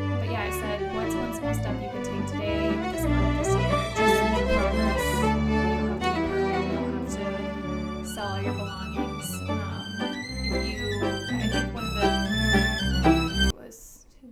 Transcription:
Already playing: double bass section G2, cello section D4, violin section B4 D5
0.12 viola section B3 D4
0.26 cello section E4, violin section E5
0.38 double bass section D2, cello section F#4, violin section D5 F#5
0.63 viola section B3 D4
0.78 cello section G4, violin section G5
0.90 double bass section A1, cello section F#4, violin section D5 F#5
1.04 cello section E4, violin section E5
1.15 viola section F#3 D4
1.40 double bass section A1, cello section D4, violin section D5 F#5
1.67 viola section F#3 D4, cello section C4, violin section C5
1.92 double bass section G1, cello section B3, violin section B4 D5
2.18 viola section G3 D4
2.32 cello section D4, violin section D5
2.43 double bass section D2, cello section E4, violin section B4 E5
2.69 viola section G3 D4
2.81 cello section F#4, violin section F#5
2.93 double bass section B1, cello section E4, violin section E5
3.08 cello section D4, violin section D5
3.20 viola section G3 D4
3.44 double bass section B1, cello section G4, violin section G5
3.57 cello section B4, violin section B5
3.70 viola section G3 D4, cello section D5, violin section D6
3.95 double bass section C2, viola section A3 E4, cello section A4, violin section A5
4.09 viola section G3 G4
4.22 viola section A3 E4
4.34 viola section G3 G4, cello section B4, violin section B5
4.47 viola section A3 E4, cello section C5, violin section C6
4.58 viola section G3 G4, cello section D5, violin section D6
4.72 viola section A3 E4, cello section C5, violin section C6
4.87 viola section G3 G4
4.98 double bass section D2, viola section A3 D4, cello section B4, violin section D5 B5
5.13 viola section F#3 F#4
5.23 viola section A3 D4, cello section A4, violin section A5
5.38 viola section F#3 F#4
5.49 viola section A3 D4, cello section A4, violin section A5
5.63 viola section F#3 F#4
5.75 viola section A3 D4
5.89 viola section F#3 F#4
6.00 double bass section E2, viola section G3 B3, cello section F#4, violin section B4 F#5
6.14 cello section E4, violin section E5
6.26 cello section G4, violin section G5
6.53 viola section C4, cello section F#4, violin section F#5
6.67 cello section E4, violin section E5
6.81 cello section B3, violin section B4
7.07 double bass section D2, viola section G3 D4, cello section D4, violin section D5
7.62 double bass section D2, cello section D3, viola section F#3 D4, violin section D6
8.05 cello section F#3, violin section F#6
8.17 double bass section G2, cello section G3, violin section G6
8.43 cello section E3, viola section B3 D4, violin section G4 B4 E6
8.68 double bass section D2, cello section F#3, violin section F#6
8.83 cello section E3, violin section E6
8.95 cello section D3, viola section B3 D4, violin section G4 B4 D6
9.21 double bass section F#2, cello section F#3, violin section F#6
9.34 cello section E3, violin section E6
9.46 cello section D3, viola section A3 D4, violin section A4 D5 D6
9.73 double bass section G2, cello section G3, violin section G6
9.99 viola section B3 D4, violin section G4 D5
10.13 cello section B3, violin section B6
10.24 double bass section C2, cello section C4, violin section C7
10.50 viola section G3 E4, violin section G4 C5
10.76 double bass section G1, cello section B3, violin section B6
10.91 cello section A3, violin section A6
11.01 viola section G3 E4, cello section G3, violin section G4 C5 G6
11.28 double bass section B1, cello section B3, violin section B6
11.41 cello section A3, violin section A6
11.52 viola section G3 D4, cello section G3, violin section G4 D5 G6
11.78 double bass section C2, cello section E3, violin section E6
12.01 viola section G3 E4, cello section G3, violin section G4 G5 G6
12.28 double bass section B1, cello section A3, violin section A6
12.53 viola section G3 D4, violin section G4 G5
12.79 double bass section C2, cello section G3, violin section G6
12.92 cello section F#3, violin section F#6
13.04 viola section E3 E4, cello section E3, violin section G4 G5 E6
13.30 double bass section C2, cello section G3, violin section G6

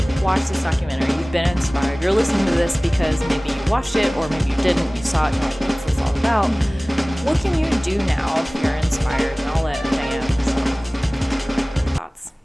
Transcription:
0.00 808-style bass D2
0.08 snare
0.16 kick, closed hi-hat
0.26 ambient pad D3 F3 C4 E4, snare
0.36 snare, closed hi-hat
0.53 snare, closed hi-hat
0.63 snare
0.72 kick, closed hi-hat
0.90 closed hi-hat
1.00 snare
1.09 snare, closed hi-hat
1.18 snare
1.45 808-style bass C2, kick, closed hi-hat
1.56 snare
1.64 kick, closed hi-hat
1.74 ambient pad C4 D#4 A#4 D5, snare
1.82 snare, closed hi-hat
2.02 closed hi-hat
2.11 snare
2.19 snare, closed hi-hat
2.28 snare, closed hi-hat
2.33 snare, closed hi-hat
2.38 808-style bass G1, snare, closed hi-hat
2.47 snare, closed hi-hat
2.51 kick, snare, closed hi-hat
2.56 closed hi-hat
2.66 snare
2.75 808-style bass F2, kick, closed hi-hat
2.83 kick, closed hi-hat
2.93 808-style bass G1, kick, closed hi-hat
3.02 snare
3.11 kick, closed hi-hat
3.21 ambient pad G3 A#3 F4 A4, digital synth lead A#4, snare
3.30 digital synth lead A#4, snare, closed hi-hat
3.48 snare, closed hi-hat
3.57 snare
3.66 kick, closed hi-hat
3.85 closed hi-hat
3.94 digital synth lead C5, snare
4.03 digital synth lead C5, snare, closed hi-hat
4.12 snare
4.22 closed hi-hat
4.31 snare
4.40 808-style bass A#1, kick, closed hi-hat
4.49 snare
4.58 snare, closed hi-hat
4.68 ambient pad A#3 C#4 G#4 C5, snare, closed hi-hat
4.76 snare, closed hi-hat
4.86 closed hi-hat
4.95 closed hi-hat
5.05 snare
5.14 kick, closed hi-hat
5.23 snare
5.32 808-style bass A#1, snare, closed hi-hat
5.42 808-style bass F1, snare
5.51 closed hi-hat
5.60 snare
5.69 snare, closed hi-hat
5.88 808-style bass D2, kick, closed hi-hat
5.97 snare
6.06 kick, closed hi-hat
6.15 ambient pad D3 F3 C4 E4, snare
6.24 snare, closed hi-hat
6.43 snare, closed hi-hat
6.51 snare
6.61 kick, closed hi-hat
6.79 closed hi-hat
6.89 snare
6.98 snare, closed hi-hat
7.08 snare
7.16 closed hi-hat
7.26 snare
7.35 808-style bass C2, kick, closed hi-hat
7.44 snare
7.53 kick, closed hi-hat
7.62 ambient pad C4 D#4 A#4 D5, snare
7.72 snare, closed hi-hat
7.81 closed hi-hat
7.90 closed hi-hat
7.99 snare
8.08 kick, closed hi-hat
8.18 snare
8.27 snare, closed hi-hat
8.36 snare
8.45 closed hi-hat
8.55 snare
8.63 808-style bass A#1, snare, closed hi-hat
8.82 808-style bass G1, kick, closed hi-hat
8.92 snare
9.00 kick, closed hi-hat
9.10 ambient pad G3 A#3 F4 A4, digital synth lead A#4, snare
9.19 digital synth lead A#4, snare, closed hi-hat
9.37 snare, closed hi-hat
9.47 snare
9.55 kick, closed hi-hat
9.74 digital synth lead D5, closed hi-hat
9.84 digital synth lead D5, snare
9.92 snare, closed hi-hat
10.02 digital synth lead A#4, snare
10.11 digital synth lead A#4, closed hi-hat
10.20 snare
10.29 808-style bass A#1, kick, closed hi-hat
10.31 closed hi-hat
10.39 snare
10.47 snare, closed hi-hat
10.57 ambient pad A#3 C#4 G#4 C5, snare, closed hi-hat
10.65 snare, closed hi-hat
10.75 closed hi-hat
10.84 closed hi-hat
10.94 snare
11.03 kick, closed hi-hat
11.13 snare
11.21 808-style bass A#1, snare, closed hi-hat
11.30 808-style bass F1, snare
11.39 closed hi-hat
11.49 snare
11.58 snare, closed hi-hat
11.76 808-style bass D2, kick, closed hi-hat
11.86 snare
11.95 closed hi-hat

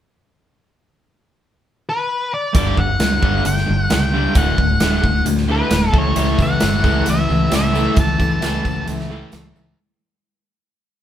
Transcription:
1.89 lead electric guitar B4
2.34 lead electric guitar D5
2.55 picked electric bass G1, distorted electric guitar G2 D3 G3, lead electric guitar D5, kick, closed hi-hat
2.77 picked electric bass G1, distorted electric guitar G2 D3, lead electric guitar F#5, kick
3.00 picked electric bass D2, distorted electric guitar G2 D3, snare, closed hi-hat
3.22 picked electric bass G1, distorted electric guitar G2 D3 G3, kick
3.45 picked electric bass G1, distorted electric guitar G2 D3, lead electric guitar G5, closed hi-hat
3.57 snare
3.67 picked electric bass G1, distorted electric guitar G2 D3
3.90 picked electric bass C#2, distorted electric guitar G2 D3, lead electric guitar G5, snare, closed hi-hat
4.13 distorted electric guitar G2 D3 G3
4.35 picked electric bass D1, distorted electric guitar D2 A2 D3, lead electric guitar F#5, kick, closed hi-hat
4.57 picked electric bass D1, distorted electric guitar D2 A2, kick
4.80 picked electric bass D1, distorted electric guitar D2 A2 D3, snare, closed hi-hat
5.03 picked electric bass D1, distorted electric guitar D2 A2, kick
5.25 distorted electric guitar D2 A2, picked electric bass D2, closed hi-hat
5.37 snare
5.47 distorted electric guitar D2 A2 D3
5.51 lead electric guitar B4
5.71 picked electric bass D1, distorted electric guitar D2 A2, snare, closed hi-hat
5.92 picked electric bass C#2, distorted electric guitar A2 E3 A3, kick
5.98 lead electric guitar C#5
6.15 picked electric bass C#2, distorted electric guitar A2 E3 A3, closed hi-hat
6.20 lead electric guitar C#5
6.39 picked electric bass C#2, distorted electric guitar A2 E3, overdriven electric guitar A3, lead electric guitar F#5, kick, tambourine
6.60 picked electric bass G1, distorted electric guitar A2 E3, overdriven electric guitar A3, snare, closed hi-hat, tambourine
6.84 picked electric bass C#2, distorted electric guitar A2 E3 A3, kick, tambourine
7.06 picked electric bass C#2, distorted electric guitar A2 E3, overdriven electric guitar A3, lead electric guitar E5, closed hi-hat, tambourine
7.29 picked electric bass C#2, distorted electric guitar A2 E3, overdriven electric guitar A3, tambourine
7.52 picked electric bass C#2, distorted electric guitar A2 E3, overdriven electric guitar A3, lead electric guitar E5, snare, closed hi-hat, tambourine
7.75 distorted electric guitar A2 E3 A3, tambourine
7.97 picked electric bass C#2, distorted electric guitar A2 E3, overdriven electric guitar A3, lead electric guitar A5, kick, closed hi-hat, tambourine
8.20 picked electric bass C#2, distorted electric guitar A2 E3, overdriven electric guitar A3, kick, tambourine
8.42 picked electric bass C#2, distorted electric guitar A2 E3 A3, snare, closed hi-hat, tambourine
8.65 picked electric bass C#2, distorted electric guitar A2 E3, overdriven electric guitar A3, kick, tambourine
8.87 picked electric bass C#2, distorted electric guitar A2 E3, overdriven electric guitar A3, closed hi-hat, tambourine
8.99 snare
9.11 distorted electric guitar A2 E3 A3, tambourine
9.32 picked electric bass C#2, distorted electric guitar A2 E3, overdriven electric guitar A3, snare, closed hi-hat, tambourine
9.56 picked electric bass C#2, distorted electric guitar A2 E3, overdriven electric guitar A3, tambourine

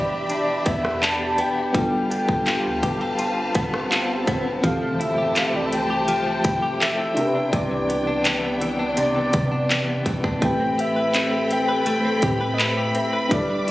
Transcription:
Already playing: 808-style bass E1, fm electric piano B2 D4 E4 G4, clean electric guitar E3 B3 D4 G4, string section G4 D5 E5 B5, soft synth lead D5
0.30 clean electric guitar D4, closed hi-hat
0.66 808-style bass E2, clean electric guitar B3, soft synth lead E5, kick, closed hi-hat
0.85 cross-stick
1.02 clean electric guitar D4, soft synth lead A5, clap, closed hi-hat
1.38 clean electric guitar B3, soft synth lead G5, closed hi-hat
1.73 808-style bass G1, clean electric guitar G3, fm electric piano B3 D4 F4, string section B4 F5 A5, kick, closed hi-hat, swell
1.78 fm electric piano A4
2.11 clean electric guitar B3, closed hi-hat
2.29 808-style bass G1, kick
2.47 clean electric guitar F4, clap, closed hi-hat
2.65 808-style bass D2
2.83 808-style bass G1, clean electric guitar G4, kick, closed hi-hat
3.01 clean electric guitar A4
3.19 clean electric guitar F4, closed hi-hat
3.55 808-style bass G1, clean electric guitar B3, kick, closed hi-hat
3.74 cross-stick
3.91 clean electric guitar F4, clap, closed hi-hat
4.27 808-style bass G1, clean electric guitar B3, kick, closed hi-hat
4.62 808-style bass F1, fm electric piano E3 C4, clean electric guitar F3, string section G4 C5 G5 A5, soft synth lead F5, kick, closed hi-hat, impact
4.66 fm electric piano G4 A4
4.82 clean electric guitar A3
5.00 clean electric guitar E4, soft synth lead E5, closed hi-hat
5.18 clean electric guitar G4
5.36 clean electric guitar A3, soft synth lead F5, clap, closed hi-hat
5.47 soft synth lead E5
5.54 808-style bass C2, clean electric guitar E4, soft synth lead D5
5.66 soft synth lead E5
5.72 clean electric guitar A3, soft synth lead G5, closed hi-hat
5.90 clean electric guitar G4
6.08 clean electric guitar F3, closed hi-hat
6.26 clean electric guitar A3
6.44 808-style bass F1, clean electric guitar E4, kick, closed hi-hat
6.62 clean electric guitar G4
6.81 clean electric guitar A3, soft synth lead E5, clap, closed hi-hat
6.99 808-style bass E1, clean electric guitar E4
7.15 clean electric guitar C3, string section B3 D5, fm electric piano D4 E4, closed hi-hat
7.19 fm electric piano G4 A#4
7.27 fm electric piano B4
7.35 clean electric guitar D4
7.53 808-style bass C2, clean electric guitar C3, soft synth lead D5, kick, closed hi-hat
7.71 clean electric guitar E3
7.89 clean electric guitar B3, closed hi-hat
8.07 clean electric guitar D4
8.25 clean electric guitar E3, clap, closed hi-hat
8.43 clean electric guitar B3
8.61 clean electric guitar E3, closed hi-hat
8.79 clean electric guitar D4
8.97 clean electric guitar C3, soft synth lead D5, closed hi-hat
9.15 clean electric guitar E3
9.33 808-style bass C3, clean electric guitar B3, kick, closed hi-hat
9.52 clean electric guitar D4
9.70 clean electric guitar E3, clap, closed hi-hat
9.88 clean electric guitar B3
10.06 808-style bass C2, clean electric guitar E3, kick, closed hi-hat
10.24 808-style bass C2, clean electric guitar D4, kick
10.40 808-style bass A1, clean electric guitar A3, fm electric piano C4 E4 G4, string section C4 A4 G5 B5, kick, closed hi-hat
10.44 fm electric piano B4, soft synth lead G5
10.60 clean electric guitar C4
10.78 clean electric guitar G4, soft synth lead E5, closed hi-hat
10.96 clean electric guitar B4
11.14 clean electric guitar C4, clap, closed hi-hat
11.32 clean electric guitar G4
11.50 clean electric guitar C4, soft synth lead G5, closed hi-hat
11.68 clean electric guitar B4
11.86 clean electric guitar A3, closed hi-hat
12.05 clean electric guitar C4
12.22 808-style bass A2, fm electric piano C4 E4 G4 B4, clean electric guitar G4, kick, closed hi-hat
12.41 clean electric guitar B4
12.54 soft synth lead D#5
12.59 clean electric guitar C4, soft synth lead E5, clap, closed hi-hat
12.77 clean electric guitar G4
12.95 clean electric guitar C4, closed hi-hat
13.13 clean electric guitar B4
13.29 808-style bass G1, clean electric guitar G3, string section C4 E5 D6, fm electric piano D4 E4, kick, closed hi-hat
13.33 fm electric piano G4 A4, soft synth lead D5
13.41 fm electric piano B4
13.49 clean electric guitar D4
13.67 clean electric guitar E4

